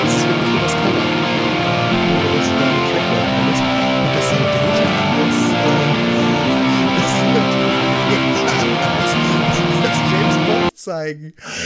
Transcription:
0.03 D#3 F3 A#3 F4
0.16 F3 A#3 F4
0.44 F3 A#3 F4
0.57 D#3 F3 A#3 F4
0.83 D#3 F3 A#3 F4
0.97 F3 A#3 F4
1.23 F3 A#3 F4
1.36 D#3 F3 A#3 F4
1.50 F3 A#3 F4
1.64 D#3 F3 A#3 F4
1.91 F3 A3 C4 F4
2.04 A3 C4 F4
2.17 F3 A3 C4
2.21 F4
2.31 A3 C4 F4
2.58 A3 C4 F4
2.71 F3 A3 C4 F4
2.97 F3 A3 C4 F4
3.10 C4 F4
3.14 A3
3.24 C3 G3 C4 E4
3.38 G3 C4 E4
3.50 C3 G3 C4 E4
3.64 G3 C4 E4
3.78 C3 G3 C4 E4
4.05 C3 G3 C4 E4
4.18 G3 C4 E4
4.31 D3 G3 A3 D4
4.45 G3 A3 D4
4.71 G3 A3 D4
4.84 D3 G3 A3 D4
5.11 A#2 D3 F3 A#3 D4
5.24 F3 A#3 D4
5.51 F3 A#3 D4
5.64 D3 F3 A#3 D4
5.78 F3 A#3 D4
5.92 A#2 D3 F3 A#3 D4
6.19 D3 F3 A#3 D4
6.32 F3 A#3 D4
6.46 C3 G3 C4 E4
6.60 G3 C4 E4
6.86 G3 C4 E4
7.00 C3 G3 C4 E4
7.26 C3 G3 C4 E4
7.40 G3 C4 E4
7.67 G3 C4 E4
7.80 C3 G3 C4 E4
7.94 G3 C4 E4
8.06 C3 G3 C4 E4
8.34 C3 G3 C4 E4
8.47 G3 C4 E4
8.60 D#3 F3 A#3 F4
8.73 F3 A#3 F4
9.00 F3 A#3 F4
9.13 D#3 F3 A#3 F4
9.40 D#3 F3 A#3 F4
9.54 F3 A#3 F4
9.81 F3 A#3 F4
9.93 D#3 F3 A#3 F4
10.06 F3 A#3 F4
10.20 D#3 F3 A#3 F4
10.47 F3 A3 C4 F4
10.61 A3 C4 F4

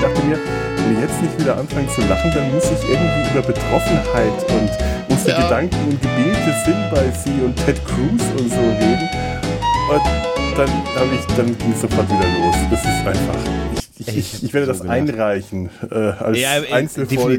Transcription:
Already playing: B1
0.03 D4 B4
0.15 E3 B3 D4 G#4, snare, closed hi-hat
0.33 C#4 A4, open hi-hat
0.46 A1 C#3 E3 A3 C#4 F#4, open hi-hat
0.77 C#3 E3 A3 C#4 F#4, snare, closed hi-hat
0.95 A3 C#4 E4 F#4, open hi-hat
1.08 E1 C#3 E3 A3 C#4 F#4, open hi-hat
1.39 C#3 E3 A3 C#4 F#4, snare, closed hi-hat
1.58 open hi-hat
1.70 A1 C#3 E3 A3 C#4 G#4, ride
1.89 C#5
2.00 C#2 C#3 E3 A3 C#4 G#4 E5, snare, hi-hat pedal, ride
2.20 ride
2.31 E2 C#3 E3 A3 C#4 G#4, ride
2.50 C5, muted upright bass stroke
2.63 A1 C#3 E3 A3 C#4 G#4, snare, hi-hat pedal, ride
2.81 C#5, ride
2.93 G#1 D3 G#3 B3 E4 G#4 E5, ride
3.24 B1 D3 G#3 B3 E4 G#4, snare, hi-hat pedal, ride
3.43 C5, ride
3.55 A1 D3 G#3 B3 E4 G#4 E5, ride
3.86 G#1 D3 G#3 B3 E4 G#4, snare, hi-hat pedal, ride
4.05 B4, ride
4.17 B1 B2 F#3 A3 D#4 F#4, ride
4.36 C5, muted upright bass stroke
4.48 A1 B2 F#3 A3 D#4 F#4 D#5, snare, hi-hat pedal, ride
4.67 ride
4.78 C#2 B2 F#3 A3 D#4 F#4, ride
4.98 muted upright bass stroke
5.09 D#2 B2 F#3 A3 D#4 F#4, snare, hi-hat pedal, ride
5.29 ride
5.41 E2 E3 B3 D4 G#4, ride
5.71 G#2 E3 B3 D4 G#4, snare, hi-hat pedal, ride
5.91 ride
6.03 B2 E3 B3 D4 G#4 D5, ride
6.33 A2 E3 B3 D4 G#4 E5, snare, hi-hat pedal, ride
6.52 ride
6.64 G#2 E3 B3 D4 G#4, ride
6.95 E2 E3 B3 D4 G#4, snare, hi-hat pedal, ride
7.14 ride
7.26 D2 E3 B3 D4 G#4, ride
7.57 C#2 E3 B3 D4 G#4, snare, hi-hat pedal, ride
7.76 ride
7.88 B1 B2 F#3 A3 D#4 F#4, ride
8.19 A1 B2 F#3 A3 D#4 F#4, snare, hi-hat pedal, ride
8.38 ride
8.50 G#1 B2 F#3 A3 D#4 F#4 D#5
8.81 F#1 B2 F#3 A3 D#4 F#4 F#5, snare, hi-hat pedal, ride
9.00 muted upright bass stroke, ride
9.12 E1 E3 B3 D4 G#4, ride
9.43 G#1 E3 B3 D4 G#4, snare, hi-hat pedal, ride
9.62 A#5, ride
9.74 B1 E3 B3 D4 G#4 B5, ride
9.93 G#5
10.05 D2 E3 B3 D4 G#4 E5, snare, hi-hat pedal, ride
10.23 B4, muted upright bass stroke, ride
10.36 C#2 C#3 E3 A3 C#4 G#4 C#5, ride
10.54 E4
10.66 D#2 C#3 E3 A3 C#4 G#4, snare, hi-hat pedal, ride
10.86 C#5, ride
10.98 E2 C#3 E3 A3 C#4 G#4, ride
11.29 G#2 C#3 E3 A3 C#4 G#4, snare, hi-hat pedal, ride
11.47 ride
11.60 A2 D3 F#3 A3 C#4 F#4, ride
11.90 F#2 D3 F#3 A3 C#4 F#4, snare, hi-hat pedal, ride
12.09 C#4 D4 E4 F#4 A4 G#5, ride
12.21 E2 D3 F#3 A3 C#4 F#4 A5, ride
12.41 G#5
12.52 C#2 D3 F#3 A3 C#4 F#4 F#5, snare, hi-hat pedal, ride
12.71 E5
12.83 A1 C#3 E3 A3 C#4 F#4 F#5, ride
13.14 B1 C#3 E3 A3 C#4 F#4, snare, hi-hat pedal, ride
13.33 A3 C#4 E4 F#4 A4, ride
13.45 C#2 C#3 E3 A3 C#4 F#4, ride
13.76 A1 C#3 E3 A3 C#4 E4 F#4 A4, snare, hi-hat pedal, ride

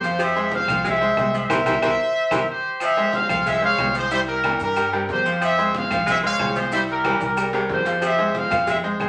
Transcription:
Already playing: F2 G4 C5
0.03 F3 F4 F5, cowbell, high conga, low agogo, maracas
0.19 F3 C5 E5, cowbell, high conga, low agogo, claves, maracas
0.35 G#3 G#4 C5, high conga, low agogo, maracas
0.52 C5 F5, cowbell, high conga, low timbale, maracas
0.68 C2 F3 F4 F5, cowbell, low conga, low agogo, claves, maracas
0.84 G#3 C5 E5, cowbell, high conga, low conga, low agogo, maracas
1.01 G#3 G#4 C5, high conga, maracas
1.17 C2 G#3 G#4 C5, cowbell, high conga, low timbale, low agogo, claves, maracas
1.34 F3 C5 E5, maracas
1.49 C2 E3 G4 A#4 C5, cowbell, high conga, high timbale, claves, maracas
1.66 C2 E3 G4 A#4 C5, cowbell, high conga, high timbale, claves, maracas
1.82 C2 E3 G4 A#4 C5, cowbell, high conga, high timbale, claves, maracas
2.31 C2 E3 G4 A#4 C5, cowbell, high conga, high timbale, claves, maracas
2.49 G4 C5
2.80 F3 C5 E5, high conga, low agogo, claves, maracas
2.97 G#3 G#4 C5, high conga, low agogo, maracas
3.13 C5 F5, high conga, low timbale, maracas
3.29 C2 F3 F4 F5, low conga, low agogo, claves, maracas
3.45 G#3 C5 E5, high conga, low conga, low agogo, maracas
3.62 G#3 G#4 C5 C#5 F5, high conga, maracas
3.78 C2 G#3 G#4 C5, high conga, low timbale, low agogo, claves, maracas
3.95 F3 G#4 C5, high conga, maracas
4.11 G3 E4 G4 C5 E5, high conga, low agogo, maracas
4.28 G4 A#4, high conga, low agogo, maracas
4.44 E3 G3 G4 A#4, high conga, low timbale, low agogo, claves, maracas
4.60 G2 G4 A#4, high conga, maracas
4.76 G3 G4 A#4, high conga, low agogo, claves, maracas
4.92 C3 G3 G4 A#4, high conga, low agogo, maracas
5.09 F2 G4 C5, high conga, low timbale, maracas
5.25 F3 F4 F5, high conga, low agogo, maracas
5.41 F3 C5 E5, high conga, low agogo, claves, maracas
5.58 G#3 G#4 C5, high conga, low agogo, maracas
5.74 C5 F5, high conga, low timbale, maracas
5.90 C2 F3 F4 F5, low conga, low agogo, claves, maracas
6.06 G#3 C5 E5, high conga, low conga, low agogo, maracas
6.23 G#3 G#4 C5 C#5 F5, high conga, maracas
6.39 C2 G#3 G#4 C5, high conga, low timbale, low agogo, claves, maracas
6.55 F3 G#4 C5, high conga, maracas
6.72 G3 E4 G4 C5 E5, high conga, low agogo, maracas
6.88 G4 A#4, high conga, low agogo, maracas
7.04 E3 G3 G4 A#4, high conga, low timbale, low agogo, claves, maracas
7.20 C2 G4 A#4, high conga, high timbale, maracas
7.37 G3 G4 A#4, high conga, low timbale, low agogo, claves, maracas
7.53 C3 G3 G4 A#4, high conga, low timbale, low agogo, maracas
7.69 F2 G4 C5, high conga, low timbale, maracas
7.85 F3 F4 F5, high conga, low timbale, low agogo, maracas
8.01 F3 C5 E5, cowbell, high conga, low agogo, claves, maracas
8.18 G#3 G#4 C5, high conga, low agogo, maracas
8.34 C5 F5, cowbell, high conga, low timbale, maracas
8.50 F2 F3 F4 F5, cowbell, low conga, low agogo, claves, maracas
8.67 G#3 C5 E5, cowbell, high conga, low conga, low agogo, maracas
8.83 G#3 G#4 C5, high conga, maracas
9.00 C2 G#3 G#4 C5, cowbell, high conga, low timbale, low agogo, claves, maracas

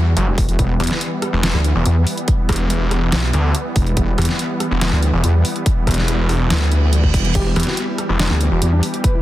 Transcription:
Already playing: E2 E3 G3 F#4
0.17 F#1, closed hi-hat
0.27 E1
0.38 kick, open hi-hat
0.49 E1, closed hi-hat
0.59 E1 B3, kick, closed hi-hat
0.80 E2, cross-stick, closed hi-hat
0.84 closed hi-hat
0.87 snare, closed hi-hat
1.01 closed hi-hat
1.22 cross-stick, closed hi-hat
1.33 E1
1.43 snare, closed hi-hat
1.54 D2
1.64 closed hi-hat
1.75 E1
1.86 E2, closed hi-hat
2.07 open hi-hat
2.18 closed hi-hat
2.28 kick, closed hi-hat
2.49 E1, kick, cross-stick, closed hi-hat
2.52 closed hi-hat
2.56 closed hi-hat
2.70 closed hi-hat
2.91 E1, cross-stick, closed hi-hat
3.12 B1, snare, closed hi-hat
3.33 D2, closed hi-hat
3.55 closed hi-hat
3.76 E1, kick, open hi-hat
3.87 closed hi-hat
3.97 E1, kick, closed hi-hat
4.18 E2, cross-stick, closed hi-hat
4.22 closed hi-hat
4.25 snare, closed hi-hat
4.39 closed hi-hat
4.60 cross-stick, closed hi-hat
4.71 E1
4.81 snare, closed hi-hat
4.92 D2
5.03 closed hi-hat
5.13 E1
5.24 E2, closed hi-hat
5.45 open hi-hat
5.56 closed hi-hat
5.66 kick, closed hi-hat
5.87 E1, kick, cross-stick, closed hi-hat
5.91 closed hi-hat
5.94 snare, closed hi-hat
6.08 closed hi-hat
6.29 E1, cross-stick, open hi-hat
6.50 D2, snare, closed hi-hat, reverse cymbal
6.72 closed hi-hat
6.93 closed hi-hat
7.04 kick
7.14 E1, kick, open hi-hat
7.25 closed hi-hat
7.35 E1 G4, kick, closed hi-hat, crash
7.46 B3
7.56 E2 B3, cross-stick, closed hi-hat
7.60 closed hi-hat
7.63 F#4, snare, closed hi-hat
7.77 B3, closed hi-hat
7.88 B3
7.98 cross-stick, closed hi-hat
8.09 E1 B3
8.20 D4, snare, closed hi-hat
8.30 D2 B3
8.41 B3, closed hi-hat
8.51 E1 F#4
8.62 E2 B3, closed hi-hat
8.72 D4
8.83 B3, open hi-hat
8.94 B3, closed hi-hat
9.04 B4, kick, closed hi-hat
9.15 E4

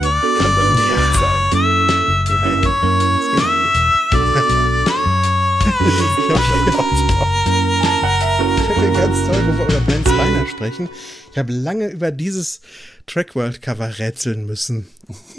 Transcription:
Already playing: D2
0.03 D5, closed hi-hat
0.23 B3 D4 F#4 A4
0.40 G1, snare, closed hi-hat
0.60 B3 D4 F#4 B4
0.77 closed hi-hat
0.97 C#2
1.14 F#1 C#5, kick, closed hi-hat
1.52 F#2 A#3 C#4 E4 A4 E5, closed hi-hat
1.89 snare, closed hi-hat
2.08 F#1
2.26 E5, closed hi-hat
2.45 A#3 C#4 E4 A#4
2.63 C#5, kick, closed hi-hat
2.82 F#2 A#3 C#4 E4 A#4
3.00 closed hi-hat
3.37 E5, snare, closed hi-hat
3.74 E1, closed hi-hat
3.94 muted fingered electric bass stroke
4.12 B1 B3 D4 F#4 A4 D5, kick, closed hi-hat
4.49 B1, closed hi-hat
4.86 C#5, snare, closed hi-hat
5.06 F#2
5.24 closed hi-hat
5.61 B4, kick, closed hi-hat
5.80 F#2 C#4 D4 F#4 A4
5.98 C#5, closed hi-hat
6.17 C#4 D4 F#4 A4
6.35 B1 B4, snare, closed hi-hat
6.54 C#4 D4 F#4
6.72 A#4, closed hi-hat
6.92 C#2
7.09 F#1, kick, closed hi-hat
7.46 F#2 A#3 C#4 E4 A#4, closed hi-hat
7.80 G#5, snare, closed hi-hat
7.85 A5
8.02 F#1 F#5
8.21 E5, closed hi-hat
8.39 A#3 C#4 E4 F#4 A#4
8.57 A4, kick, closed hi-hat
8.76 F#2 A#3 C#4 E4 F#4 A#4
8.94 F#1 F#4, closed hi-hat
9.32 A1, snare
9.69 A#1, snare
9.88 snare
10.05 B1 C#4 D4 F#4 A4 B4, kick, crash

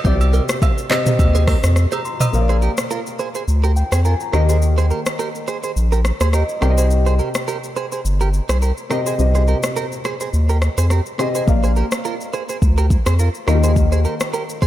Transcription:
Already playing: C3 C4 G4 C5 F5
0.04 C2 C3 C4 G4 C5 D5, kick, shaker
0.21 high agogo, shaker
0.33 G4 A#4, shaker
0.49 cross-stick, shaker
0.62 kick, high agogo, low woodblock, shaker
0.78 shaker
0.89 C3 C4 G4 C5 D#5, cross-stick, clap, high agogo, shaker
1.05 C3 C4 G4 D#5, mid tom, shaker
1.19 D#2, kick, high agogo, shaker
1.35 G#4 C5, shaker
1.48 G4 A#4, kick, cross-stick, open hi-hat, high agogo, shaker
1.64 F2, cross-stick, shaker
1.76 cross-stick, shaker
1.92 G#4 C5 A#5, high agogo, shaker
2.05 C6, shaker
2.20 C5 D#5 D#6, mid tom, high agogo, shaker
2.32 A#1 A#3 A#4 C5 F5, shaker
2.40 D5
2.49 G#4 C5, shaker
2.62 G4 A#4, shaker
2.77 cross-stick, shaker
2.91 F4 A#4, shaker
3.07 shaker
3.19 G#4 C5, shaker
3.35 G#4 C5, shaker
3.48 D2, shaker
3.64 G4 A#4, shaker
3.76 G5, shaker
3.92 F2 G#4 C5, cross-stick, shaker
4.05 F4 A#4 G#5, shaker
4.20 A#5, shaker
4.32 D#2 D#3 A#3 G4 A#4 D#5, cross-stick, shaker
4.49 G#4 C5, shaker
4.62 shaker
4.78 G#4 C5, shaker
4.90 G4 A#4, shaker
5.06 cross-stick, shaker
5.19 G4 A#4, shaker
5.35 shaker
5.48 G#4 C5, shaker
5.63 G#4 C5, shaker
5.76 A#1, shaker
5.92 G4 A#4, shaker
6.05 cross-stick, shaker
6.21 D#2 G#4 C5, cross-stick, shaker
6.33 G4 A#4 D#5, cross-stick, shaker
6.49 shaker
6.61 C2 C3 C4 G4 A#4 D5 G5, cross-stick, shaker
6.70 D#5
6.78 G#4 C5, shaker
6.91 shaker
7.06 G#4 C5, shaker
7.19 G4 A#4, shaker
7.34 cross-stick, shaker
7.48 G4 A#4, shaker
7.64 shaker
7.76 G#4 C5, shaker
7.92 G#4 C5, shaker
8.05 G1, shaker
8.21 G4 A#4, shaker
8.34 shaker
8.49 C2 G#4 C5, cross-stick, shaker
8.62 G4 A#4, shaker
8.77 shaker
8.89 C3 C4 G4 A#4 D#5, cross-stick, shaker
9.06 G#4 C5, shaker
9.18 C2 C3 C4 G4 D#5, shaker
9.35 G#4 C5, shaker
9.48 G4 A#4, shaker
9.63 cross-stick, shaker
9.76 G4 A#4, shaker
9.92 shaker
10.05 G#4 C5, cross-stick, shaker
10.20 G#4 C5, shaker
10.33 D#2, shaker
10.49 G4 A#4, shaker
10.62 cross-stick, shaker
10.78 F2 G#4 C5, shaker
10.90 G4 A#4, cross-stick, shaker
11.06 shaker
11.18 C3 C4 G4 G#4 C5 D#5, cross-stick, shaker
11.35 G#4 C5, shaker
11.46 A#1 A#3 A#4 D5 F5, kick, shaker
11.64 G#4 C5, shaker
11.76 G4 A#4, shaker
11.91 cross-stick, shaker
12.05 F4 A#4, shaker
12.21 shaker
12.33 G#4 C5, shaker
12.49 G#4 C5, shaker
12.62 D2, kick, shaker
12.78 G4 A#4, shaker
12.90 kick, shaker
13.06 F2 G#4 C5, cross-stick, shaker
13.19 F4 A#4, shaker
13.35 shaker
13.46 D#2 D#3 A#3 F4 G4 A#4 D#5, cross-stick, shaker
13.55 G4
13.64 G#4 C5, shaker
13.76 kick, shaker
13.92 G#4 C5, shaker
14.05 G4 A#4, shaker
14.20 cross-stick, shaker
14.34 G4 A#4, shaker
14.49 shaker
14.62 G#4 C5, kick, shaker

